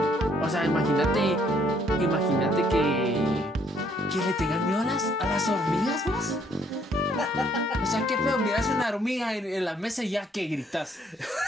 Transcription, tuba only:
0.22 0.45 G1 medium
0.63 0.86 D2 loud
1.05 1.28 G1 medium
1.47 1.70 D2 medium
1.88 2.11 D2 loud
2.30 2.53 G#1 loud
2.73 2.96 G1 medium
3.14 3.37 D2 loud
3.56 3.79 G1 medium
3.97 4.09 G1 loud
4.40 4.63 A1 medium
4.83 4.94 A1 loud
5.24 5.47 G1 medium
5.66 5.78 D2 loud
6.08 6.31 A1 medium
6.49 6.61 F#1 loud
6.92 7.15 G1 medium
7.34 7.45 D2 medium
7.76 7.99 A1 medium
8.18 8.29 D#2 loud
8.59 8.82 G1 medium

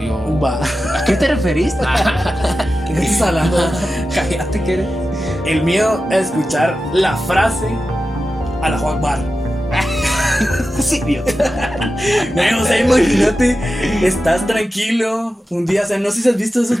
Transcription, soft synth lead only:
0.06 1.12 D5 loud
1.10 1.36 C5 medium
1.36 1.64 C5 medium
1.63 2.03 G5 medium
2.02 2.14 F5 medium
2.15 3.20 G5 loud
3.19 3.73 F5 loud
3.71 4.10 D#5 medium
4.10 4.25 D5 medium
4.23 4.77 C5 loud
4.75 5.81 D5 loud
5.80 6.32 G5 loud
6.32 6.86 A5 loud
6.84 7.38 A#5 loud
7.37 7.90 A5 loud
7.89 8.42 G5 loud
8.41 9.19 F5 loud
9.19 10.19 D5 loud
10.50 10.91 C5 medium
10.89 11.30 D5 medium
11.28 11.55 D#5 loud
11.54 11.81 F5 loud
11.80 12.57 G5 loud
12.58 14.10 G#5 loud

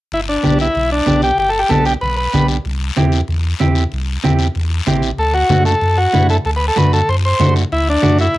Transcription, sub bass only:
0.12 0.38 G1 medium
0.44 0.70 B1 medium
0.76 1.01 B1 loud
1.06 1.32 B1 loud
1.38 1.64 G1 loud
1.70 1.96 B1 medium
2.02 2.28 B1 medium
2.34 2.59 B1 loud
2.65 2.91 C2 loud
2.97 3.23 E2 medium
3.29 3.54 E2 medium
3.61 3.86 E2 loud
3.93 4.18 C2 medium
4.25 4.50 E2 medium
4.56 4.81 E2 medium
4.87 5.12 A1 loud
5.18 5.44 D2 medium
5.50 5.75 F#2 medium
5.81 6.07 F#2 medium
6.14 6.39 F#2 loud
6.45 6.71 D2 medium
6.77 7.02 F#2 medium
7.08 7.34 F#2 loud
7.39 7.65 F#2 medium
7.72 7.97 D2 medium
8.03 8.29 F#2 medium

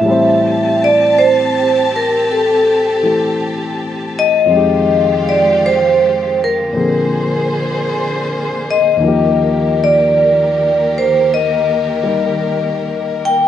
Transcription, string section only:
0.04 4.45 C4 medium
0.04 4.46 G4 medium
0.04 4.46 A5 medium
4.50 6.72 D#3 medium
4.50 6.72 G#3 medium
4.50 6.72 F4 medium
4.50 6.72 G4 medium
6.76 9.00 D3 medium
6.76 13.48 A#3 medium
6.76 9.00 G#4 medium
6.76 9.00 C5 medium
9.02 13.48 D#3 medium
9.02 13.48 G4 medium
9.02 13.48 A#4 medium

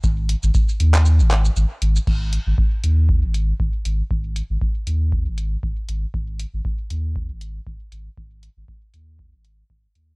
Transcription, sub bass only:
0.04 0.35 G#1 loud
0.43 0.50 G#1 loud
0.80 1.21 D#2 medium
1.20 1.50 G#1 loud
1.56 1.65 G#1 loud
1.82 1.99 G#1 medium
2.07 2.38 G#1 loud
2.47 2.54 G#1 loud
2.83 3.25 D#2 medium
3.23 3.53 G#1 loud
3.60 3.69 G#1 loud
3.85 4.02 G#1 medium
4.11 4.42 G#1 loud
4.50 4.57 G#1 loud
4.87 5.28 D#2 medium
5.27 5.56 G#1 loud
5.63 5.72 G#1 loud
5.89 6.05 G#1 medium
6.14 6.45 G#1 medium
6.54 6.61 G#1 loud
6.90 7.31 D#2 medium
7.30 7.60 G#1 loud
7.67 7.75 G#1 loud
7.92 8.09 G#1 medium
8.17 8.48 G#1 medium
8.57 8.64 G#1 loud
8.94 9.35 D#2 medium
9.33 9.63 G#1 loud
9.70 9.87 G#1 loud
9.95 10.12 D#2 medium

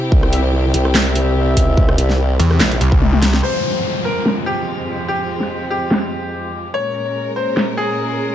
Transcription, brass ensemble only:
0.33 0.43 C4 medium
0.33 0.43 G4 medium
0.33 0.43 E5 loud
0.85 1.96 C4 medium
0.85 1.96 G4 medium
0.85 1.96 E5 loud
1.98 2.14 C4 medium
1.98 2.14 G4 medium
1.98 2.14 E5 medium
2.51 2.60 C4 medium
2.51 2.60 G4 medium
2.51 2.60 E5 medium

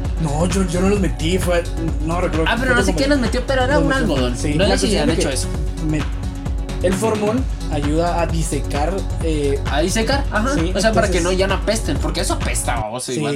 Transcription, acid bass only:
0.04 0.09 F#2 loud
0.17 0.23 E3 loud
0.27 0.34 A2 loud
0.40 0.46 F#2 loud
0.50 0.60 F#2 medium
0.62 0.71 F#3 medium
0.73 0.77 F#2 medium
0.85 0.89 F#2 loud
0.96 1.03 E3 loud
1.08 1.14 A2 loud
1.19 1.26 F#2 loud
1.31 1.40 F#2 medium
1.42 1.52 F#3 medium
1.54 1.58 F#2 medium
1.65 1.69 F#2 loud
1.77 1.83 E3 loud
1.88 1.95 A2 loud
2.00 2.06 F#2 loud
2.11 2.21 F#2 medium
2.23 2.32 F#3 medium
2.34 2.38 F#2 medium
2.46 2.49 F#2 loud
2.57 2.63 E3 loud
2.69 2.75 A2 loud
2.80 2.86 F#2 loud
2.92 3.01 F#2 medium
3.02 3.12 F#3 medium
3.15 3.18 F#2 medium
3.25 3.29 F#2 loud
3.37 3.43 E3 loud
3.48 3.55 A2 loud
3.60 3.66 F#2 loud
3.71 3.81 F#2 medium
3.83 3.92 F#3 medium
3.94 3.98 F#2 medium
4.06 4.10 F#2 loud
4.17 4.24 E3 loud
4.29 4.35 A2 loud
4.40 4.46 F#2 loud
4.52 4.61 F#2 medium
4.63 4.73 F#3 medium
4.75 4.78 F#2 medium
4.86 4.90 F#2 loud
4.97 5.04 E3 loud
5.08 5.15 A2 loud
5.20 5.27 F#2 loud
5.31 5.41 F#2 medium
5.43 5.52 F#3 medium
5.54 5.58 F#2 medium
5.66 5.70 F#2 loud
5.77 5.84 E3 loud
5.89 5.95 A2 loud
6.00 6.07 F#2 loud
6.12 6.21 F#2 medium
6.23 6.33 F#3 medium
6.35 6.39 F#2 medium
6.46 6.50 F#2 loud
6.58 6.64 E3 medium
6.69 6.79 C#3 loud
6.81 6.87 F#2 loud
6.92 7.05 B2 medium
7.04 7.16 F#2 medium
7.15 7.28 F#3 medium
7.27 7.36 F#2 loud
7.38 7.42 F#2 medium
7.50 7.53 F#2 loud
7.60 7.67 E3 loud
7.72 7.78 A2 loud
7.83 7.90 F#2 loud
7.95 8.04 F#2 medium
8.06 8.16 F#3 medium
8.18 8.22 F#2 medium
8.29 8.33 F#2 loud
8.41 8.47 E3 loud
8.52 8.59 A2 loud
8.64 8.70 F#2 loud
8.75 8.85 F#2 medium
8.87 8.96 F#3 medium
8.98 9.02 F#2 medium
9.10 9.13 F#2 loud
9.21 9.27 E3 loud
9.33 9.39 A2 loud
9.44 9.50 F#2 loud
9.56 9.65 F#2 medium
9.67 9.77 F#3 medium
9.79 9.82 F#2 medium
9.89 9.93 F#2 loud
10.01 10.07 E3 loud
10.12 10.19 A2 loud
10.24 10.30 F#2 loud
10.35 10.45 F#2 medium
10.47 10.56 F#3 medium
10.58 10.62 F#2 medium
10.70 10.74 F#2 loud
10.81 10.88 E3 loud
10.93 10.99 A2 loud
11.04 11.11 F#2 loud
11.16 11.25 F#2 medium
11.27 11.37 F#3 medium
11.39 11.43 F#2 medium
11.50 11.54 F#2 loud
11.62 11.68 E3 loud
11.73 11.79 A2 loud
11.85 11.91 F#2 loud
11.95 12.05 F#2 medium
12.07 12.16 F#3 medium
12.18 12.22 F#2 medium
12.30 12.34 F#2 loud
12.41 12.48 E3 loud
12.53 12.59 A2 loud
12.64 12.71 F#2 loud
12.76 12.82 F#2 medium

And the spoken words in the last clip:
No, yo, yo no los metí. Fue. No recuerdo. Ah, pero no sé quién los metió, pero era los un algodón. Sí, no sé si han hecho eso. me- el formol ayuda a disecar. Eh, a disecar, ajá. Sí, o sea, para que no ya no apesten, porque eso apesta, vamos, Sí, igual